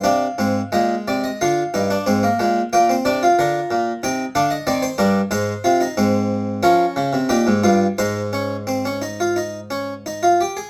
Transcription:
<<
  \new Staff \with { instrumentName = "Harpsichord" } { \time 4/4 \key aes \major \tempo 4 = 90 << { f''4 ees''8 d''16 ees''16 f''2 | g''8 d''8 bes'4 g''8 f''16 ees''16 d''16 c''16 bes'8 | c''2 bes'4 g'4 | c''2.~ c''8 r8 | } \\ { d'8 c'8 aes4 f'8 ees'16 d'16 c'16 bes16 aes8 | bes16 c'16 d'16 f'4~ f'16 ees'8 d'8 c'8 d'8 | ees'8 f'16 ees'16 c'4 des'4 ees'8 f'8 | ees'8 des'8 c'16 des'16 ees'16 f'16 ees'8 des'8 ees'16 f'16 g'16 aes'16 | } >> }
  \new Staff \with { instrumentName = "Harpsichord" } { \clef bass \time 4/4 \key aes \major c8 aes,8 bes,8 c8 d8 g,8 aes,8 bes,8 | bes,8 c8 d8 bes,8 c8 d8 ees8 g,8 | aes,8 c8 aes,4 f8 des16 c16 bes,16 aes,16 g,8 | aes,2.~ aes,8 r8 | }
>>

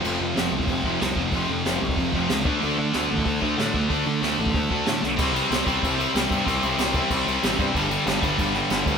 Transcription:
<<
  \new Staff \with { instrumentName = "Distorted electric guitar" } { \clef bass \time 4/4 \key d \dorian \tempo 4 = 186 <f, c f>2. <f, c f>8 <f, c f>8~ | <f, c f>2. <f, c f>8 <d a d'>8~ | <d a d'>2. <d a d'>8 <d a d'>8~ | <d a d'>2. <d a d'>8 r8 |
<c g c'>4. <c g c'>2~ <c g c'>8 | <c g c'>4. <c g c'>2~ <c g c'>8 | <g, d g>4. <g, d g>2~ <g, d g>8 | }
  \new Staff \with { instrumentName = "Distorted electric guitar" } { \clef bass \time 4/4 \key d \dorian <f, c f>8 <f, c>8 <f, c f>8 <f, c>8 <f, c>8 <f, c f>8 <f, c>8 <f, c>8 | <f, c f>8 <f, c>8 <f, c f>8 <f, c>8 <f, c>8 <f, c f>8 <f, c>8 <d a d'>8 | <d a d'>8 <d a>8 <d a d'>8 <d a>8 <d a>8 <d a d'>8 <d a>8 <d a>8 | <d a d'>8 <d a>8 <d a d'>8 <d a>8 <d a>8 <d a d'>8 <d a>8 <d a>8 |
<c g c'>8 <c g c'>8 <c g c'>8 <c g c'>8 <c g c'>8 <c g c'>8 <c g c'>8 <c g c'>8 | <c g c'>8 <c g c'>8 <c g c'>8 <c g c'>8 <c g c'>8 <c g c'>8 <c g c'>8 <c g c'>8 | <g, d g>8 <g, d g>8 <g, d g>8 <g, d g>8 <g, d g>8 <g, d g>8 <g, d g>8 <g, d g>8 | }
  \new Staff \with { instrumentName = "Distorted electric guitar" } { \clef bass \time 4/4 \key d \dorian <f, c f>8 <f, c>8 <f, c f>8 <f, c>8 <f, c>8 <f, c f>8 <f, c>8 <f, c>8 | <f, c f>8 <f, c>8 <f, c f>8 <f, c>8 <f, c>8 <f, c f>8 <f, c>8 <d a d'>8 | <d a d'>8 <d a>8 <d a d'>8 <d a>8 <d a>8 <d a d'>8 <d a>8 <d a>8 | <d a d'>8 <d a>8 <d a d'>8 <d a>8 <d a>8 <d a d'>8 <d a>8 <d a>8 |
<c g c'>8 <c g c'>8 <c g c'>8 <c g c'>8 <c g c'>8 <c g c'>8 <c g c'>8 <c g c'>8 | <c g c'>8 <c g c'>8 <c g c'>8 <c g c'>8 <c g c'>8 <c g c'>8 <c g c'>8 <c g c'>8 | <g, d g>8 <g, d g>8 <g, d g>8 <g, d g>8 <g, d g>8 <g, d g>8 <g, d g>8 <g, d g>8 | }
  \new Staff \with { instrumentName = "Picked electric bass" } { \clef bass \time 4/4 \key d \dorian f,,8 f,8 f,,8 c,8 f,,8 f,,8 c,8 f,,8 | f,,8 f,8 f,,8 c,8 f,,8 f,,8 des,8 d,8 | d,8 d8 d,8 a,,8 d,8 d,8 a,8 d,8 | d,8 d8 d,8 a,,8 d,8 d,8 a,8 b,,8 |
c,4 c,8 c,8 c,4 c,8 g,8 | c,8 c,8 c,4 c,8 c,8 a,,8 g,8 | g,,4 g,,8 g,,8 g,,4 g,,8 d,8 | }
  \new DrumStaff \with { instrumentName = "Drums" } \drummode { \time 4/4 cymc4 <hho sn>8. bd16 <hho bd>8 bd8 <hho sn>8 bd8 | <hho bd>4 <hho sn>8. bd16 <hho bd>8 bd8 <hho sn>8 bd8 | hho4 <hho sn>8. bd16 <hho bd>8 bd8 <hho sn>8 bd8 | <hho bd>4 <hho sn>8. bd16 <hho bd>8 bd8 <hho sn>8 sn8 |
<cymc bd>8 cymc8 <cymc sn>8 <cymc bd>8 <cymc bd>8 cymc8 <cymc sn>8 <cymc bd>8 | <cymc bd>8 cymc8 <cymc sn>8 <cymc bd>8 <cymc bd>8 cymc8 <cymc sn>8 <cymc bd>8 | <cymc bd>8 cymc8 <cymc sn>8 <cymc bd>8 <cymc bd>8 cymc8 <cymc sn>8 <cymc bd>8 | }
>>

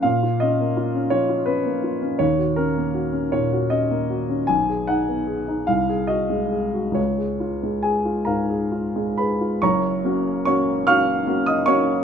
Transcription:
\new Staff \with { instrumentName = "Grand piano" } { \time 6/8 \key fis \major \tempo 4. = 50 << { eis''8 dis''4 cis''8 b'4 | cis''8 ais'4 cis''8 dis''4 | gis''8 fis''4 eis''8 dis''4 | cis''4 <gis' gis''>8 <ais' eis'' ais''>4 <b' b''>8 |
<cis'' ais'' cis'''>4 <cis'' cis'''>8 <eis'' cis''' eis'''>8. <dis'' dis'''>16 <cis'' cis'''>8 | } \\ { ais,16 eis'16 cis'16 ais16 eis'16 cis'16 eis16 eis'16 cis'16 ais16 eis'16 cis'16 | dis,16 fis'16 cis'16 ais16 fis'16 cis'16 ais,16 fis'16 cis'16 ais16 fis'16 cis'16 | b,,16 gis'16 dis'16 b16 gis'16 dis'16 bis,,16 gis'16 fis'16 gis16 gis'16 fis'16 | cis,16 gis'16 eis'16 gis8 eis'16 gis,16 gis'16 eis'16 gis16 gis'16 eis'16 |
<fis,, fis,>8 <ais cis' fis'>8 <ais cis' fis'>8 <ais cis' fis'>8 <ais cis' fis'>8 <ais cis' fis'>8 | } >> }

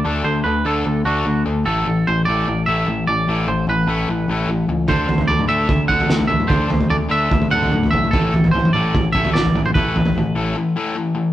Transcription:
<<
  \new Staff \with { instrumentName = "Clean electric guitar" } { \time 4/4 \key d \mixolydian \tempo 4 = 148 d''8 c''8 b'8 a'4 fis'4 r8 | a'4 c''8 d''4 e''4 d''8~ | d''8 c''8 b'2~ b'8 r8 | c''4 d''8 e''4 fis''4 e''8 |
c''4 d''8 e''4 fis''4 e''8 | a'4 c''8 d''4 e''8 d''8. c''16 | b'2. r4 | }
  \new Staff \with { instrumentName = "Overdriven electric guitar" } { \clef bass \time 4/4 \key d \mixolydian <d a d'>8 <d a>8 <d a>8 <d a d'>8 <d a>8 <d a d'>8 <d a>8 <d a>8 | <a, e a>8 <a, e>8 <a, e>8 <a, e a>8 <a, e>8 <a, e a>8 <a, e>8 <a, e>8 | <a, e a>8 <a, e>8 <a, e>8 <a, e a>8 <a, e>8 <a, e a>8 <a, e>8 <a, e>8 | <d a d'>8 <d a>8 <d a>8 <d a d'>8 <d a>8 <d a d'>8 <d a>8 <d a>8 |
<d a d'>8 <d a>8 <d a>8 <d a d'>8 <d a>8 <d a d'>8 <d a>8 <d a>8 | <a, e a>8 <a, e>8 <a, e>8 <a, e a>8 <a, e>8 <a, e a>8 <a, e>8 <a, e>8 | <a, e a>8 <a, e>8 <a, e>8 <a, e a>8 <a, e>8 <a, e a>8 <a, e>8 <a, e>8 | }
  \new Staff \with { instrumentName = "Picked electric bass" } { \clef bass \time 4/4 \key d \mixolydian d,8 d,8 d,8 d,8 d,8 d,8 d,8 d,8 | a,,8 a,,8 a,,8 a,,8 a,,8 a,,8 a,,8 a,,8 | a,,8 a,,8 a,,8 a,,8 a,,8 a,,8 a,,8 cis,8 | d,8 d,8 d,8 d,8 d,8 d,8 d,8 d,8 |
d,8 d,8 d,8 d,8 d,8 d,8 d,8 b,,8 | a,,8 a,,8 a,,8 a,,8 a,,8 a,,8 a,,8 a,,8 | a,,8 a,,8 a,,8 a,,8 r2 | }
  \new DrumStaff \with { instrumentName = "Drums" } \drummode { \time 4/4 r4 r4 r4 r4 | r4 r4 r4 r4 | r4 r4 r4 r4 | <bd tomfh>8 tomfh16 tomfh16 tomfh16 toml8. <bd tomfh>8 bd16 tomfh16 sn16 tomfh16 tomfh16 toml16 |
<bd tomfh>8 tomfh16 tomfh16 tomfh4 <bd tomfh>16 tomfh16 toml16 tomfh16 toml16 tomfh16 <bd tomfh>16 toml16 | <bd tomfh>8 tomfh16 tomfh16 tomfh16 toml8. <bd tomfh>8 bd16 tomfh16 sn16 tomfh16 tomfh16 toml16 | <bd tomfh>8 tomfh16 tomfh16 tomfh4 r4 r4 | }
>>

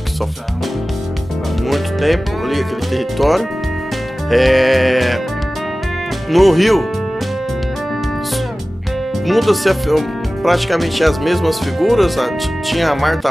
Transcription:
<<
  \new Staff \with { instrumentName = "Flute" } { \time 4/4 \key f \mixolydian \tempo 4 = 109 r2. g'4 | a'4 c''4 ees''4 c''8 d''8 | ees''8. c''8. d''8 ees''8 f''8 g'4 | a'4 c''4 d''4 c''8 r8 |
c''8. d''8. c''8 bes'8 g'8 g'4 | a'4 c''4 ees''4 c''8 d''8 | }
  \new Staff \with { instrumentName = "Tenor saxophone" } { \time 4/4 \key f \mixolydian r2. g4 | a4 c'4 ees'4 c'8 d'8 | ees'8. c'8. d'8 ees'8 f'8 g4 | a4 c'4 d'4 c'8 r8 |
c'8. d'8. c'8 bes8 g8 g4 | a4 c'4 ees'4 c'8 d'8 | }
  \new Staff \with { instrumentName = "Grand piano" } { \clef bass \time 4/4 \key f \mixolydian r4 <f a c' ees' g'>8 <f a c' ees' g'>8 r16 <f a c' ees' a'>16 <f a c' ees' a'>4. | <c f g a ees'>4~ <c f g a ees'>16 r16 <c f g a ees'>8 r16 <c f g a ees'>4. r16 | r8 <c f g a c'>8 <c f g a ees'>8. r16 <c f g a f'>4~ <c f g a f'>16 r16 <bes, f g a d'>8~ | <bes, f g a d'>4 r8 <bes, f g a c'>8 r16 <bes, f g a d'>4. r16 |
r8 <bes, f g a d'>8 <bes, f g a c'>8. r16 <bes, f g a d'>4~ <bes, f g a d'>16 r16 <bes, f g a d'>8 | <c f g a ees'>4~ <c f g a ees'>16 r16 <c f g a ees'>8 r16 <c f g a ees'>4. r16 | }
  \new Staff \with { instrumentName = "Fingered electric bass" } { \clef bass \time 4/4 \key f \mixolydian ees,8 r16 f,16 r16 a,,8 f,,8 ees,16 ees,16 r16 f,8 f,,8 | f,,16 r16 f,16 r16 f,16 r16 a,,8 r8 f,,16 r16 a,,16 r16 ees,8 | f,,16 r16 f,16 r16 f,16 r16 a,,8 r8 f,,16 r16 a,,16 r16 g,,16 r16 | g,,16 r16 g,16 r16 g,16 r16 c,8 r8 g,,16 r16 bes,,16 r16 f,,8 |
g,,16 r16 g,16 r16 g,16 r16 c,8 r8 g,,16 r16 bes,,16 r16 f,,16 r16 | f,,16 r16 f,16 r16 f,16 r16 a,,8 r8 f,,16 r16 a,,16 r16 ees,8 | }
  \new DrumStaff \with { instrumentName = "Drums" } \drummode { \time 4/4 <hh bd>16 hh16 hh16 <hh bd>16 <hh sn>8 <hho bd>16 hh16 <hh bd>16 hh16 <hh sn>16 <hh bd>16 <hh sn>16 hh16 tommh16 bd16 | <hh bd>8 hh8 <hh sn>8 <hh sn>16 bd16 hh8 <hh bd>8 <hh sn>8 hh8 | <hh bd>8 hh8 <hh sn>8 hh16 bd16 hh8 <hh bd>8 <hh sn>8 <hho bd>8 | hh8 hh8 <hh sn>8 hh16 bd16 hh8 <hh bd>8 <hh sn>8 hh8 |
<hh bd>8 hh8 <hh sn>8 <hh sn>16 bd16 hh8 <hh bd>8 sn8 sn16 sn16 | <hh bd>8 hh8 <hh sn>8 hh16 bd16 hh8 <hh bd>8 <hh sn>8 hh8 | }
>>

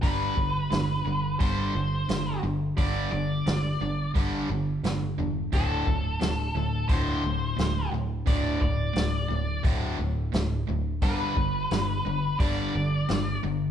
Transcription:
<<
  \new Staff \with { instrumentName = "Lead electric guitar" } { \time 4/4 \key g \major \tempo 4 = 87 b'2 c''4. r8 | d''8 d''4. r2 | a'2 c''4. r8 | d''8 d''4. r2 |
b'2 d''4. r8 | }
  \new Staff \with { instrumentName = "Overdriven electric guitar" } { \clef bass \time 4/4 \key g \major <g, d g>8 <g, d>8 <g, d>8 <g, d>8 <g, d g>8 <g, d>8 <g, d>8 <g, d>8 | <g, d g>8 <g, d>8 <g, d>8 <g, d>8 <g, d g>8 <g, d>8 <g, d>8 <g, d>8 | <d, a, d>8 <d, a,>8 <d, a,>8 <d, a,>8 <d, a, d>8 <d, a,>8 <d, a,>8 <d, a,>8 | <d, a, d>8 <d, a,>8 <d, a,>8 <d, a,>8 <d, a, d>8 <d, a,>8 <d, a,>8 <d, a,>8 |
<g, d g>8 <g, d>8 <g, d>8 <g, d>8 <g, d g>8 <g, d>8 <g, d>8 <g, d>8 | }
  \new Staff \with { instrumentName = "Overdriven electric guitar" } { \clef bass \time 4/4 \key g \major <g, d g>8 <g, d>8 <g, d>8 <g, d>8 <g, d g>8 <g, d>8 <g, d>8 <g, d>8 | <g, d g>8 <g, d>8 <g, d>8 <g, d>8 <g, d g>8 <g, d>8 <g, d>8 <g, d>8 | <d, a, d>8 <d, a,>8 <d, a,>8 <d, a,>8 <d, a, d>8 <d, a,>8 <d, a,>8 <d, a,>8 | <d, a, d>8 <d, a,>8 <d, a,>8 <d, a,>8 <d, a, d>8 <d, a,>8 <d, a,>8 <d, a,>8 |
<g, d g>8 <g, d>8 <g, d>8 <g, d>8 <g, d g>8 <g, d>8 <g, d>8 <g, d>8 | }
  \new Staff \with { instrumentName = "Picked electric bass" } { \clef bass \time 4/4 \key g \major g,,8 g,,8 g,,8 g,,8 g,,8 g,,8 g,,8 g,,8 | g,,8 g,,8 g,,8 g,,8 g,,8 g,,8 g,,8 e,,8 | d,,8 d,,8 d,,8 d,,8 d,,8 d,,8 d,,8 d,,8 | d,,8 d,,8 d,,8 d,,8 d,,8 d,,8 d,,8 d,,8 |
g,,8 g,,8 g,,8 g,,8 g,,8 g,,8 g,,8 g,,8 | }
  \new DrumStaff \with { instrumentName = "Drums" } \drummode { \time 4/4 <hho bd>8 bd8 <hho sn>4 <hho bd>4 <hho sn>4 | <hho bd>4 <hho sn>4 <hho bd>4 <hho sn>4 | <hho bd>8 bd8 <hho sn>4 <hho bd>4 <hho sn>4 | <hho bd>8 bd8 <hho sn>4 <hho bd>4 <hho sn>4 |
<hho bd>8 bd8 <hho sn>4 <hho bd>4 <hho sn>4 | }
>>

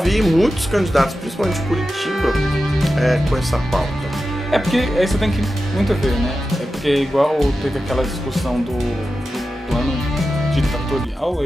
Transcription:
<<
  \new Staff \with { instrumentName = "Cello" } { \time 4/4 \key g \lydian \tempo 4 = 65 r4. e'16 fis'16 g'4 e'8 d'8~ | d'2~ d'8 r4. | r4. b4~ b16 d'16 e'8 d'8 | }
  \new Staff \with { instrumentName = "Distorted electric guitar" } { \clef bass \time 4/4 \key g \lydian g,8 g,8 r8 g,8 r8 d4 b,8 | cis8 g,8 g,8 g,4 cis8 r4 | g,8 g,8 r8 g,8 r8 d4 b,8 | }
  \new Staff \with { instrumentName = "Distorted electric guitar" } { \clef bass \time 4/4 \key g \lydian g,8 g,8 r8 g,8 r8 d4 b,8 | cis8 g,8 g,8 g,4 cis8 r4 | g,8 g,8 r8 g,8 r8 d4 b,8 | }
  \new Staff \with { instrumentName = "Picked electric bass" } { \clef bass \time 4/4 \key g \lydian g,,8 g,,8 r8 g,,8 r8 d,4 b,,8 | cis,8 g,,8 g,,8 g,,4 cis,8 r4 | g,,8 g,,8 r8 g,,8 r8 d,4 b,,8 | }
  \new DrumStaff \with { instrumentName = "Drums" } \drummode { \time 4/4 <bd cymr>8 cymr16 sn16 <cymr sn>8 cymr8 cymr8 <bd cymr>8 <cymr sn>8 <bd cymr>8 | <bd cymr>8 cymr8 <cymr sn>8 <bd cymr>8 cymr8 <bd cymr>8 <cymr sn>8 cymr8 | <bd cymr>8 cymr16 sn16 <cymr sn>8 cymr8 cymr8 <bd cymr>8 <cymr sn>8 <bd cymr>8 | }
>>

